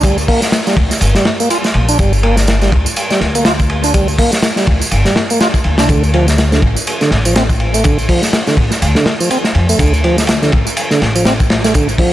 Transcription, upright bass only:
0, 0, Header, 1, 2, 480
1, 0, Start_track
1, 0, Key_signature, -2, "minor"
1, 0, Tempo, 487805
1, 39, Time_signature, 4, 2, 24, 8
1, 11934, End_track
2, 0, Start_track
2, 0, Title_t, "Upright bass"
2, 0, Program_c, 0, 32
2, 0, Note_on_c, 0, 38, 81
2, 245, Note_off_c, 0, 38, 0
2, 754, Note_on_c, 0, 38, 80
2, 868, Note_off_c, 0, 38, 0
2, 998, Note_on_c, 0, 31, 84
2, 1110, Note_off_c, 0, 31, 0
2, 1719, Note_on_c, 0, 34, 84
2, 1919, Note_off_c, 0, 34, 0
2, 1959, Note_on_c, 0, 31, 97
2, 2647, Note_off_c, 0, 31, 0
2, 2679, Note_on_c, 0, 38, 79
2, 2790, Note_off_c, 0, 38, 0
2, 3158, Note_on_c, 0, 38, 82
2, 4087, Note_off_c, 0, 38, 0
2, 4600, Note_on_c, 0, 38, 80
2, 4710, Note_off_c, 0, 38, 0
2, 4840, Note_on_c, 0, 31, 85
2, 4950, Note_off_c, 0, 31, 0
2, 5558, Note_on_c, 0, 38, 80
2, 5695, Note_off_c, 0, 38, 0
2, 5695, Note_on_c, 0, 36, 86
2, 5778, Note_off_c, 0, 36, 0
2, 5795, Note_on_c, 0, 38, 96
2, 6485, Note_off_c, 0, 38, 0
2, 6517, Note_on_c, 0, 33, 79
2, 6629, Note_off_c, 0, 33, 0
2, 7000, Note_on_c, 0, 33, 80
2, 7928, Note_off_c, 0, 33, 0
2, 8433, Note_on_c, 0, 33, 80
2, 8547, Note_off_c, 0, 33, 0
2, 8679, Note_on_c, 0, 38, 85
2, 8790, Note_off_c, 0, 38, 0
2, 9398, Note_on_c, 0, 41, 86
2, 9599, Note_off_c, 0, 41, 0
2, 9636, Note_on_c, 0, 38, 97
2, 10325, Note_off_c, 0, 38, 0
2, 10363, Note_on_c, 0, 33, 79
2, 10472, Note_off_c, 0, 33, 0
2, 10839, Note_on_c, 0, 33, 84
2, 11767, Note_off_c, 0, 33, 0
2, 11934, End_track
0, 0, End_of_file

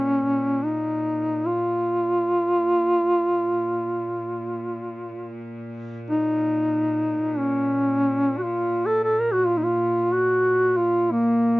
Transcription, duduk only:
0, 0, Header, 1, 2, 480
1, 0, Start_track
1, 0, Key_signature, -5, "minor"
1, 0, Tempo, 500000
1, 11127, End_track
2, 0, Start_track
2, 0, Title_t, "Duduk"
2, 0, Program_c, 0, 69
2, 0, Note_on_c, 0, 61, 86
2, 610, Note_on_c, 0, 63, 86
2, 624, Note_off_c, 0, 61, 0
2, 1400, Note_on_c, 0, 65, 89
2, 1415, Note_off_c, 0, 63, 0
2, 5243, Note_off_c, 0, 65, 0
2, 5854, Note_on_c, 0, 63, 90
2, 7087, Note_on_c, 0, 61, 89
2, 7102, Note_off_c, 0, 63, 0
2, 8040, Note_on_c, 0, 66, 62
2, 8054, Note_off_c, 0, 61, 0
2, 8091, Note_on_c, 0, 65, 87
2, 8106, Note_off_c, 0, 66, 0
2, 8505, Note_on_c, 0, 69, 91
2, 8520, Note_off_c, 0, 65, 0
2, 8672, Note_off_c, 0, 69, 0
2, 8678, Note_on_c, 0, 69, 85
2, 8826, Note_on_c, 0, 70, 87
2, 8840, Note_off_c, 0, 69, 0
2, 8949, Note_on_c, 0, 66, 93
2, 8963, Note_off_c, 0, 70, 0
2, 9085, Note_on_c, 0, 65, 91
2, 9099, Note_off_c, 0, 66, 0
2, 9191, Note_on_c, 0, 63, 74
2, 9206, Note_off_c, 0, 65, 0
2, 9253, Note_on_c, 0, 65, 93
2, 9268, Note_off_c, 0, 63, 0
2, 9719, Note_on_c, 0, 66, 94
2, 9734, Note_off_c, 0, 65, 0
2, 10336, Note_on_c, 0, 65, 92
2, 10350, Note_off_c, 0, 66, 0
2, 10669, Note_on_c, 0, 58, 87
2, 10684, Note_off_c, 0, 65, 0
2, 11127, Note_off_c, 0, 58, 0
2, 11127, End_track
0, 0, End_of_file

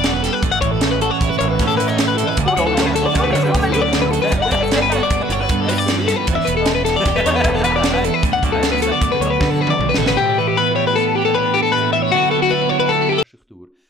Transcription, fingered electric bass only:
0, 0, Header, 1, 2, 480
1, 0, Start_track
1, 0, Key_signature, 2, "major"
1, 0, Tempo, 390117
1, 529, Time_signature, 5, 2, 24, 8
1, 16276, End_track
2, 0, Start_track
2, 0, Title_t, "Fingered electric bass"
2, 0, Program_c, 0, 33
2, 0, Note_on_c, 0, 28, 80
2, 350, Note_off_c, 0, 28, 0
2, 529, Note_on_c, 0, 33, 76
2, 722, Note_off_c, 0, 33, 0
2, 766, Note_on_c, 0, 33, 77
2, 1348, Note_off_c, 0, 33, 0
2, 1494, Note_on_c, 0, 33, 77
2, 1588, Note_off_c, 0, 33, 0
2, 1733, Note_on_c, 0, 33, 77
2, 1924, Note_off_c, 0, 33, 0
2, 1972, Note_on_c, 0, 45, 76
2, 2745, Note_off_c, 0, 45, 0
2, 2931, Note_on_c, 0, 38, 80
2, 3026, Note_off_c, 0, 38, 0
2, 3164, Note_on_c, 0, 38, 76
2, 3747, Note_off_c, 0, 38, 0
2, 3888, Note_on_c, 0, 38, 77
2, 4081, Note_off_c, 0, 38, 0
2, 4110, Note_on_c, 0, 50, 73
2, 4310, Note_off_c, 0, 50, 0
2, 4366, Note_on_c, 0, 38, 82
2, 5142, Note_off_c, 0, 38, 0
2, 5323, Note_on_c, 0, 31, 69
2, 5518, Note_off_c, 0, 31, 0
2, 5561, Note_on_c, 0, 31, 71
2, 6146, Note_off_c, 0, 31, 0
2, 6280, Note_on_c, 0, 31, 85
2, 6380, Note_off_c, 0, 31, 0
2, 6513, Note_on_c, 0, 31, 81
2, 6713, Note_off_c, 0, 31, 0
2, 6764, Note_on_c, 0, 43, 79
2, 7543, Note_off_c, 0, 43, 0
2, 7731, Note_on_c, 0, 28, 86
2, 7828, Note_off_c, 0, 28, 0
2, 7974, Note_on_c, 0, 28, 81
2, 8556, Note_off_c, 0, 28, 0
2, 8681, Note_on_c, 0, 28, 81
2, 8880, Note_off_c, 0, 28, 0
2, 8935, Note_on_c, 0, 40, 76
2, 9128, Note_off_c, 0, 40, 0
2, 9166, Note_on_c, 0, 28, 79
2, 9947, Note_off_c, 0, 28, 0
2, 10127, Note_on_c, 0, 38, 74
2, 10325, Note_off_c, 0, 38, 0
2, 10370, Note_on_c, 0, 38, 77
2, 10955, Note_off_c, 0, 38, 0
2, 11090, Note_on_c, 0, 38, 78
2, 11190, Note_off_c, 0, 38, 0
2, 11323, Note_on_c, 0, 38, 73
2, 11524, Note_off_c, 0, 38, 0
2, 11572, Note_on_c, 0, 50, 76
2, 11963, Note_off_c, 0, 50, 0
2, 12049, Note_on_c, 0, 35, 66
2, 12270, Note_off_c, 0, 35, 0
2, 12277, Note_on_c, 0, 33, 75
2, 12503, Note_off_c, 0, 33, 0
2, 16276, End_track
0, 0, End_of_file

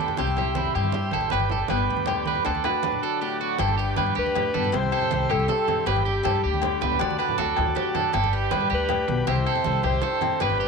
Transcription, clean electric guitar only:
0, 0, Header, 1, 3, 480
1, 0, Start_track
1, 0, Key_signature, 1, "major"
1, 0, Tempo, 379027
1, 1669, Time_signature, 12, 3, 24, 8
1, 13516, End_track
2, 0, Start_track
2, 0, Title_t, "Clean electric guitar"
2, 0, Program_c, 0, 27
2, 0, Note_on_c, 0, 69, 77
2, 208, Note_off_c, 0, 69, 0
2, 239, Note_on_c, 0, 67, 85
2, 461, Note_off_c, 0, 67, 0
2, 478, Note_on_c, 0, 67, 78
2, 701, Note_off_c, 0, 67, 0
2, 713, Note_on_c, 0, 64, 80
2, 939, Note_off_c, 0, 64, 0
2, 950, Note_on_c, 0, 67, 81
2, 1406, Note_off_c, 0, 67, 0
2, 1434, Note_on_c, 0, 69, 78
2, 1659, Note_off_c, 0, 69, 0
2, 1664, Note_on_c, 0, 71, 92
2, 1895, Note_off_c, 0, 71, 0
2, 1914, Note_on_c, 0, 69, 73
2, 2141, Note_off_c, 0, 69, 0
2, 2151, Note_on_c, 0, 71, 77
2, 2608, Note_off_c, 0, 71, 0
2, 2632, Note_on_c, 0, 67, 76
2, 2860, Note_off_c, 0, 67, 0
2, 2878, Note_on_c, 0, 71, 80
2, 3104, Note_off_c, 0, 71, 0
2, 3112, Note_on_c, 0, 69, 87
2, 3341, Note_off_c, 0, 69, 0
2, 3356, Note_on_c, 0, 71, 80
2, 3812, Note_off_c, 0, 71, 0
2, 3837, Note_on_c, 0, 69, 78
2, 4064, Note_off_c, 0, 69, 0
2, 4073, Note_on_c, 0, 67, 76
2, 4302, Note_off_c, 0, 67, 0
2, 4314, Note_on_c, 0, 66, 80
2, 4543, Note_off_c, 0, 66, 0
2, 4557, Note_on_c, 0, 69, 96
2, 4777, Note_off_c, 0, 69, 0
2, 4782, Note_on_c, 0, 67, 77
2, 5017, Note_off_c, 0, 67, 0
2, 5027, Note_on_c, 0, 71, 84
2, 5259, Note_off_c, 0, 71, 0
2, 5266, Note_on_c, 0, 67, 93
2, 5727, Note_off_c, 0, 67, 0
2, 5750, Note_on_c, 0, 69, 88
2, 5981, Note_off_c, 0, 69, 0
2, 6235, Note_on_c, 0, 69, 86
2, 6691, Note_off_c, 0, 69, 0
2, 6707, Note_on_c, 0, 67, 94
2, 6939, Note_off_c, 0, 67, 0
2, 6957, Note_on_c, 0, 69, 89
2, 7412, Note_off_c, 0, 69, 0
2, 7431, Note_on_c, 0, 71, 99
2, 7661, Note_off_c, 0, 71, 0
2, 7666, Note_on_c, 0, 67, 77
2, 7898, Note_off_c, 0, 67, 0
2, 7909, Note_on_c, 0, 69, 85
2, 8139, Note_off_c, 0, 69, 0
2, 8152, Note_on_c, 0, 67, 89
2, 8608, Note_off_c, 0, 67, 0
2, 8633, Note_on_c, 0, 71, 85
2, 8861, Note_off_c, 0, 71, 0
2, 8879, Note_on_c, 0, 74, 91
2, 9101, Note_off_c, 0, 74, 0
2, 9106, Note_on_c, 0, 71, 80
2, 9337, Note_off_c, 0, 71, 0
2, 9350, Note_on_c, 0, 69, 85
2, 9806, Note_off_c, 0, 69, 0
2, 9825, Note_on_c, 0, 67, 83
2, 10055, Note_off_c, 0, 67, 0
2, 10070, Note_on_c, 0, 69, 83
2, 10289, Note_off_c, 0, 69, 0
2, 10304, Note_on_c, 0, 69, 94
2, 10534, Note_off_c, 0, 69, 0
2, 10547, Note_on_c, 0, 67, 81
2, 10775, Note_off_c, 0, 67, 0
2, 10780, Note_on_c, 0, 71, 90
2, 11011, Note_off_c, 0, 71, 0
2, 11020, Note_on_c, 0, 67, 98
2, 11478, Note_off_c, 0, 67, 0
2, 11749, Note_on_c, 0, 67, 97
2, 11975, Note_off_c, 0, 67, 0
2, 11987, Note_on_c, 0, 69, 90
2, 12441, Note_off_c, 0, 69, 0
2, 12460, Note_on_c, 0, 67, 92
2, 12689, Note_off_c, 0, 67, 0
2, 12701, Note_on_c, 0, 69, 86
2, 13157, Note_off_c, 0, 69, 0
2, 13192, Note_on_c, 0, 71, 98
2, 13415, Note_off_c, 0, 71, 0
2, 13424, Note_on_c, 0, 67, 77
2, 13516, Note_off_c, 0, 67, 0
2, 13516, End_track
3, 0, Start_track
3, 0, Title_t, "Muted clean electric guitar strokes"
3, 5987, Note_on_c, 9, 29, 95
3, 6114, Note_off_c, 9, 29, 0
3, 11498, Note_on_c, 9, 29, 90
3, 11625, Note_off_c, 9, 29, 0
3, 13516, End_track
0, 0, End_of_file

